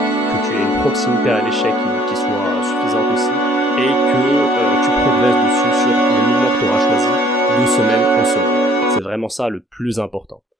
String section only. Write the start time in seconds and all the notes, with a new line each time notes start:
Already playing: A3 B3 D4 E5 F#5
0.00 F#4
1.18 D4
1.50 C#5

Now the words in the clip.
que tu aies une proximité à l'échec qui, qui soit suffisante aussi, et que euh, tu progresses dessus sur le mouvement que tu auras choisi de semaine en semaine. C'est vraiment ça le plus important.